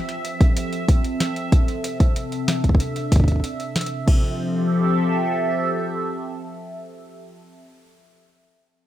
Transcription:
0.00 1.52 F3 medium
0.00 4.08 C4 medium
0.00 2.54 G4 medium
0.00 4.08 C5 medium
0.00 4.09 E5 medium
0.09 4.08 A4 medium
0.09 closed hi-hat soft
0.25 closed hi-hat medium
0.41 kick loud
0.41 closed hi-hat soft
0.57 closed hi-hat medium
0.73 closed hi-hat soft
0.88 kick loud
0.88 closed hi-hat medium
1.04 closed hi-hat soft
1.20 snare loud
1.20 closed hi-hat medium
1.36 closed hi-hat soft
1.52 4.08 C3 medium
1.52 kick loud
1.52 closed hi-hat medium
1.68 closed hi-hat soft
1.84 closed hi-hat medium
2.00 kick loud
2.00 closed hi-hat soft
2.16 closed hi-hat medium
2.32 4.08 D4 medium
2.32 closed hi-hat soft
2.48 snare loud
2.48 closed hi-hat medium
2.64 kick medium
2.64 closed hi-hat soft
2.69 kick medium
2.75 kick medium
2.80 closed hi-hat medium
2.96 closed hi-hat soft
3.12 kick medium
3.12 closed hi-hat medium
3.16 kick medium
3.20 kick medium
3.24 kick medium
3.28 kick soft
3.28 closed hi-hat soft
3.32 kick soft
3.36 kick soft
3.40 kick soft
3.44 closed hi-hat medium
3.60 closed hi-hat soft
3.76 snare loud
3.76 closed hi-hat medium
3.81 closed hi-hat medium
3.86 closed hi-hat medium
4.08 7.39 F3 medium
4.08 kick loud
4.08 crash medium
4.17 7.39 C4 medium
4.27 7.39 G4 medium
4.36 7.39 A4 medium
4.46 7.39 E5 medium

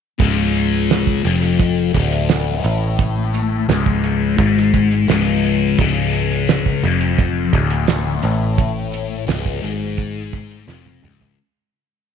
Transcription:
0.19 1.21 C#1 medium
0.19 1.24 C#2 loud
0.19 kick loud
0.19 closed hi-hat medium
0.19 tambourine soft
0.56 closed hi-hat medium
0.73 closed hi-hat medium
0.90 snare medium
0.90 closed hi-hat medium
0.90 tambourine loud
1.07 kick medium
1.24 1.91 F1 medium
1.24 1.93 F2 medium
1.24 closed hi-hat medium
1.42 closed hi-hat medium
1.59 kick loud
1.59 closed hi-hat medium
1.59 tambourine medium
1.93 2.61 D1 medium
1.93 2.63 D2 loud
1.93 kick medium
1.93 closed hi-hat medium
1.93 tambourine medium
2.12 closed hi-hat medium
2.29 snare loud
2.29 closed hi-hat medium
2.29 tambourine medium
2.63 3.65 A1 medium
2.63 3.67 A2 loud
2.63 closed hi-hat medium
2.63 tambourine medium
2.98 kick loud
2.98 closed hi-hat medium
2.98 tambourine soft
3.34 closed hi-hat medium
3.34 tambourine medium
3.68 4.35 C#1 loud
3.68 4.37 C#2 loud
3.68 snare medium
3.68 closed hi-hat medium
3.68 tambourine medium
3.86 kick medium
4.04 closed hi-hat medium
4.38 5.05 G#1 loud
4.38 5.07 G#2 loud
4.38 kick loud
4.38 closed hi-hat medium
4.38 tambourine medium
4.57 snare soft
4.73 kick medium
4.73 closed hi-hat medium
4.73 tambourine medium
4.92 closed hi-hat medium
5.08 5.74 C#1 medium
5.08 5.77 C#2 loud
5.08 snare loud
5.08 closed hi-hat medium
5.08 tambourine medium
5.43 closed hi-hat medium
5.43 tambourine medium
5.78 6.80 C#1 medium
5.78 6.83 C#2 loud
5.78 kick loud
5.78 closed hi-hat medium
5.78 tambourine soft
6.13 closed hi-hat medium
6.13 tambourine medium
6.31 closed hi-hat medium
6.48 snare loud
6.48 closed hi-hat medium
6.48 tambourine medium
6.66 kick medium
6.83 7.49 F1 medium
6.83 7.53 F2 medium
6.83 closed hi-hat medium
7.01 closed hi-hat medium
7.18 kick loud
7.18 closed hi-hat medium
7.18 tambourine medium
7.53 8.19 D1 loud
7.53 8.22 D2 loud
7.53 kick medium
7.53 closed hi-hat medium
7.53 tambourine medium
7.70 closed hi-hat medium
7.87 snare loud
7.87 closed hi-hat medium
7.87 tambourine medium
8.22 9.24 A1 medium
8.22 9.26 A2 loud
8.22 closed hi-hat medium
8.22 tambourine medium
8.57 kick loud
8.57 closed hi-hat medium
8.57 tambourine soft
8.92 closed hi-hat medium
8.92 tambourine medium
9.27 9.61 C#1 medium
9.27 9.61 C#2 loud
9.27 snare loud
9.27 closed hi-hat medium
9.27 tambourine medium
9.46 kick medium
9.62 10.64 G#1 medium
9.62 10.66 G#2 medium
9.62 closed hi-hat medium
9.97 kick loud
9.97 closed hi-hat medium
9.97 tambourine medium
10.32 kick medium
10.32 closed hi-hat medium
10.32 tambourine medium
10.51 closed hi-hat medium
10.67 11.01 F1 medium
10.67 11.02 F2 loud
10.67 snare medium
10.67 tambourine medium
10.86 high tom medium
11.02 11.36 C#1 medium
11.02 11.37 C#2 medium
11.02 mid tom medium
11.02 tambourine medium
11.21 floor tom medium

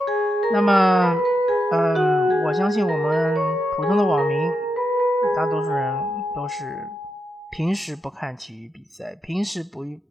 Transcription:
0.07 0.41 G#4 loud
0.07 0.41 G#5 medium
0.43 0.98 A#4 medium
0.43 0.98 A#5 medium
1.02 1.23 B4 medium
1.02 1.23 B5 medium
1.25 1.46 B4 medium
1.25 1.47 B5 medium
1.48 1.92 G#4 medium
1.48 1.93 G#5 medium
1.95 2.28 F#4 loud
1.95 2.29 F#5 medium
2.30 2.85 G#4 medium
2.30 2.86 G#5 medium
2.89 3.10 A#4 medium
2.89 3.10 A#5 medium
3.12 3.33 A#4 medium
3.12 3.34 A#5 medium
3.36 3.80 C#5 medium
3.36 3.80 C#6 medium
3.83 4.16 G#4 medium
3.83 4.16 G#5 medium
4.18 4.73 A#4 medium
4.18 4.73 A#5 medium
4.76 4.97 B4 medium
4.76 4.98 B5 medium
5.00 5.21 B4 medium
5.00 5.21 B5 medium
5.23 5.67 G#4 medium
5.23 5.68 G#5 medium
5.70 7.07 G#5 medium

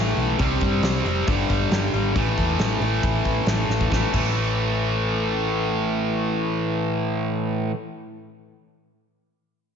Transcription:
0.00 0.13 A1 medium
0.00 0.37 A2 medium
0.00 0.38 E3 loud
0.00 0.38 E3 medium
0.00 0.38 A3 medium
0.00 0.39 A3 medium
0.17 0.35 B1 medium
0.17 open hi-hat soft
0.39 0.58 C2 loud
0.39 1.04 C3 medium
0.39 1.04 G3 medium
0.39 1.04 C4 medium
0.39 kick loud
0.39 open hi-hat medium
0.61 0.79 G2 medium
0.61 kick medium
0.61 open hi-hat medium
0.82 1.01 C2 medium
0.82 snare loud
0.82 open hi-hat medium
1.05 1.23 F1 medium
1.05 1.27 C3 medium
1.05 1.27 G3 medium
1.05 1.26 C4 medium
1.05 open hi-hat soft
1.27 1.45 G1 medium
1.27 1.92 G2 medium
1.27 1.93 D3 medium
1.27 kick loud
1.27 open hi-hat medium
1.32 1.93 G3 loud
1.49 1.67 G1 medium
1.49 kick medium
1.49 open hi-hat soft
1.70 1.89 G1 medium
1.70 snare loud
1.70 open hi-hat medium
1.93 2.11 G#1 medium
1.93 2.15 D3 medium
1.93 2.14 G3 medium
1.93 open hi-hat soft
1.98 2.16 G2 medium
2.15 2.34 A1 medium
2.15 2.80 A2 medium
2.15 2.81 E3 medium
2.15 2.80 A3 medium
2.15 kick loud
2.15 open hi-hat medium
2.38 2.56 E2 medium
2.38 kick medium
2.38 open hi-hat soft
2.58 2.77 A1 medium
2.58 snare loud
2.58 open hi-hat medium
2.80 2.99 A1 medium
2.80 3.47 E3 medium
2.80 3.46 A3 medium
2.80 open hi-hat soft
2.85 3.45 A2 medium
3.03 3.22 A1 medium
3.03 kick loud
3.03 open hi-hat medium
3.25 3.44 A1 medium
3.25 kick medium
3.25 open hi-hat soft
3.46 3.65 A1 medium
3.46 3.88 A2 medium
3.46 3.90 E3 medium
3.46 3.91 A3 medium
3.46 snare loud
3.46 open hi-hat medium
3.68 3.87 A1 medium
3.68 snare soft
3.81 kick medium
3.90 4.04 A1 medium
3.90 4.12 A2 medium
3.90 4.13 E3 medium
3.90 kick medium
3.90 snare medium
3.94 4.16 A3 medium
4.12 7.69 A1 medium
4.12 7.72 A2 medium
4.12 7.74 E3 medium
4.12 kick loud
4.12 crash medium
4.16 7.76 A3 medium

